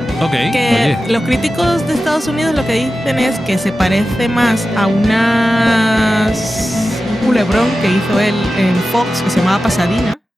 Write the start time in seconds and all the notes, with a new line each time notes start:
Already playing: B4
0.08 E1 E2 B2 E3 G5, kick, open hi-hat
0.40 E1 E2 B2
0.55 E1 E2 B2
0.71 A1 A2 E3, snare, open hi-hat
0.86 E1 E2 B2
1.02 E1 E2 B2 F#5
1.17 E1 E2 B2
1.32 G1 G2 D3 E5, kick, open hi-hat
1.48 E1 E2 B2
1.62 E1 E2 B2 D5, kick
1.78 E1 E2 B2, snare
1.93 E1 E2 B2 G4, snare, open hi-hat
2.10 muted distorted electric guitar stroke, muted picked electric bass stroke
2.25 E1 E2 B2
2.41 E1 E2 B2
2.51 D5
2.56 E1 E2 B2 E3 E5, kick, open hi-hat
3.02 E1 E2 B2
3.18 D2 D3 A3, snare, open hi-hat
3.33 E1 E2 B2
3.50 E1 E2 B2 D5
3.80 G1 G2 D3 G3 C5, kick, open hi-hat
4.11 E1 E2 B2, kick
4.27 E1 E2 B2
4.42 A1 A2 E3 A3 B4, snare, open hi-hat
4.73 D5
4.89 E1 E2 B2
5.04 E1 E2 B2 E3 E5, kick, open hi-hat
5.35 E1 E2 B2
5.51 E1 E2 B2
5.66 A1 A2 E3, snare, open hi-hat
5.81 E1 E2 B2
5.96 A1 A2 E3 A3, kick
6.28 kick, open hi-hat
6.43 B1 B2 F#3
6.59 E1 E2 B2, kick
6.74 A1 A2 E3
6.90 B1 B2 F#3 B3, snare
7.06 snare
7.21 D2 D3 A3, snare
7.36 E1 E2 B2, snare
7.52 E1 E2 B2 E3 D5, kick, crash
7.83 E1 E2 B2 E3 C5, crash
8.13 E1 E2 B2 E3, snare, crash
8.44 E2 B2 E3 C5, kick, crash
8.75 E1 E2 B2 E3 B4, crash
9.06 E2 B2 E3, crash
9.36 E1 E2 B2 E3 C5, snare, crash
9.68 B1 E2 B2 E3 E5, kick, crash
9.98 E1 E2 B2 E3, kick, crash